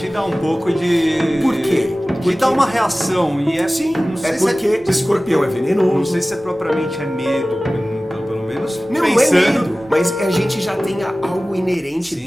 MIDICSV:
0, 0, Header, 1, 4, 480
1, 0, Start_track
1, 0, Tempo, 882353
1, 1137, Time_signature, 3, 2, 24, 8
1, 1137, Tempo, 925926
1, 4497, Tempo, 891530
1, 6205, End_track
2, 0, Start_track
2, 0, Title_t, "Tine electric piano"
2, 0, Program_c, 0, 4
2, 0, Note_on_c, 0, 69, 76
2, 370, Note_on_c, 0, 67, 54
2, 391, Note_off_c, 0, 69, 0
2, 409, Note_on_c, 0, 65, 75
2, 411, Note_off_c, 0, 67, 0
2, 607, Note_off_c, 0, 65, 0
2, 613, Note_on_c, 0, 65, 49
2, 652, Note_off_c, 0, 65, 0
2, 652, Note_on_c, 0, 64, 74
2, 889, Note_on_c, 0, 67, 71
2, 900, Note_off_c, 0, 64, 0
2, 928, Note_on_c, 0, 69, 58
2, 930, Note_off_c, 0, 67, 0
2, 955, Note_on_c, 0, 67, 63
2, 966, Note_off_c, 0, 69, 0
2, 1125, Note_on_c, 0, 65, 65
2, 1136, Note_off_c, 0, 67, 0
2, 1586, Note_off_c, 0, 65, 0
2, 1852, Note_on_c, 0, 64, 71
2, 2342, Note_on_c, 0, 65, 63
2, 2355, Note_off_c, 0, 64, 0
2, 2379, Note_on_c, 0, 67, 50
2, 2380, Note_off_c, 0, 65, 0
2, 2407, Note_on_c, 0, 65, 61
2, 2416, Note_off_c, 0, 67, 0
2, 2578, Note_on_c, 0, 67, 69
2, 2584, Note_off_c, 0, 65, 0
2, 2804, Note_off_c, 0, 67, 0
2, 2811, Note_on_c, 0, 67, 70
2, 3053, Note_on_c, 0, 69, 71
2, 3062, Note_off_c, 0, 67, 0
2, 3524, Note_on_c, 0, 70, 85
2, 3547, Note_off_c, 0, 69, 0
2, 3816, Note_on_c, 0, 73, 68
2, 3830, Note_off_c, 0, 70, 0
2, 3857, Note_on_c, 0, 70, 66
2, 3869, Note_off_c, 0, 73, 0
2, 3906, Note_on_c, 0, 69, 68
2, 3914, Note_off_c, 0, 70, 0
2, 3953, Note_on_c, 0, 70, 70
2, 3962, Note_off_c, 0, 69, 0
2, 4001, Note_on_c, 0, 69, 78
2, 4009, Note_off_c, 0, 70, 0
2, 4957, Note_off_c, 0, 69, 0
2, 5224, Note_on_c, 0, 70, 90
2, 5253, Note_on_c, 0, 73, 70
2, 5262, Note_off_c, 0, 70, 0
2, 5293, Note_off_c, 0, 73, 0
2, 5293, Note_on_c, 0, 70, 85
2, 5446, Note_on_c, 0, 69, 93
2, 5465, Note_off_c, 0, 70, 0
2, 5682, Note_on_c, 0, 67, 77
2, 5698, Note_off_c, 0, 69, 0
2, 5934, Note_on_c, 0, 65, 79
2, 5937, Note_off_c, 0, 67, 0
2, 6205, Note_off_c, 0, 65, 0
2, 6205, End_track
3, 0, Start_track
3, 0, Title_t, "Duduk"
3, 0, Program_c, 1, 69
3, 0, Note_on_c, 1, 45, 42
3, 2487, Note_off_c, 1, 45, 0
3, 2575, Note_on_c, 1, 45, 42
3, 6205, Note_off_c, 1, 45, 0
3, 6205, End_track
4, 0, Start_track
4, 0, Title_t, "Frame drum"
4, 175, Note_on_c, 9, 64, 47
4, 229, Note_off_c, 9, 64, 0
4, 653, Note_on_c, 9, 64, 59
4, 707, Note_off_c, 9, 64, 0
4, 1135, Note_on_c, 9, 64, 61
4, 1187, Note_off_c, 9, 64, 0
4, 1374, Note_on_c, 9, 64, 45
4, 1425, Note_off_c, 9, 64, 0
4, 1612, Note_on_c, 9, 64, 48
4, 1664, Note_off_c, 9, 64, 0
4, 2101, Note_on_c, 9, 64, 50
4, 2153, Note_off_c, 9, 64, 0
4, 2585, Note_on_c, 9, 64, 61
4, 2637, Note_off_c, 9, 64, 0
4, 2823, Note_on_c, 9, 64, 41
4, 2874, Note_off_c, 9, 64, 0
4, 3061, Note_on_c, 9, 64, 45
4, 3113, Note_off_c, 9, 64, 0
4, 3539, Note_on_c, 9, 64, 56
4, 3591, Note_off_c, 9, 64, 0
4, 4021, Note_on_c, 9, 64, 68
4, 4072, Note_off_c, 9, 64, 0
4, 4257, Note_on_c, 9, 64, 42
4, 4309, Note_off_c, 9, 64, 0
4, 4494, Note_on_c, 9, 64, 41
4, 4548, Note_off_c, 9, 64, 0
4, 4983, Note_on_c, 9, 64, 52
4, 5037, Note_off_c, 9, 64, 0
4, 5460, Note_on_c, 9, 64, 66
4, 5514, Note_off_c, 9, 64, 0
4, 5695, Note_on_c, 9, 64, 44
4, 5749, Note_off_c, 9, 64, 0
4, 5936, Note_on_c, 9, 64, 44
4, 5990, Note_off_c, 9, 64, 0
4, 6205, End_track
0, 0, End_of_file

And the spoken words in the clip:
te dá um pouco de. Por quê? Te Porque- dá uma reação. E é, Sim, não sei é porque se- escorpião é venenoso. Não sei se é propriamente é medo, hum, pelo, menos Não, pensando. não é medo, mas a gente já tem algo inerente Sim.